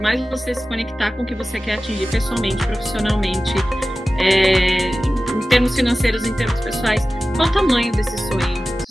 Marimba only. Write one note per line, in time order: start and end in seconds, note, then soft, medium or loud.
2.26 2.32 F4 medium
2.61 2.74 A#4 medium
2.86 2.93 D#4 medium
3.10 3.23 F5 medium
3.58 3.65 F4 medium
3.72 3.81 C4 loud
3.82 3.95 A#4 medium
4.07 4.19 C4 medium
4.31 4.43 G#4 medium
4.44 4.54 C4 medium
4.55 4.62 F4 medium
4.68 4.78 C4 loud
4.79 4.92 A#4 medium
4.93 5.03 C5 medium
5.04 5.16 A#4 medium
5.17 5.23 A#4 medium
5.28 5.35 F4 medium
5.41 5.51 C4 medium
5.52 5.65 F4 loud
5.76 5.83 C5 loud
6.14 6.19 F4 medium
6.48 6.61 A#4 medium
6.73 6.80 D#4 medium
6.97 7.10 F5 medium
7.45 7.53 F4 medium
7.59 7.68 C4 loud
7.69 7.82 A#4 medium
7.94 8.06 C4 medium
8.18 8.30 G#4 medium
8.31 8.41 C4 medium
8.42 8.49 F4 medium
8.56 8.65 C4 loud
8.66 8.79 A#4 medium
8.80 8.84 C5 medium